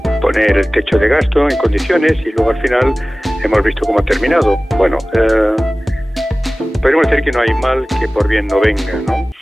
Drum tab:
HH |x-x-x-x-x-x-x-x-|x-x-x-x-x-x-x-x-|x-x-x-x-x-x-x-x-|x-x-x-x-x-x-x-x-|
CP |------------x---|------x-----x---|------------x---|------x-----x---|
SD |----------oro---|------o----ro---|----------oro---|------o----ro---|
BD |o--o--o-o--o--o-|o--o--o-o--o----|o--o--o-o-----o-|o--o--o-o--o----|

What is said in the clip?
poner el techo de gasto en condiciones y luego al final hemos visto cómo ha terminado. Bueno, eh, podemos decir que no hay mal que por bien no venga, ¿no?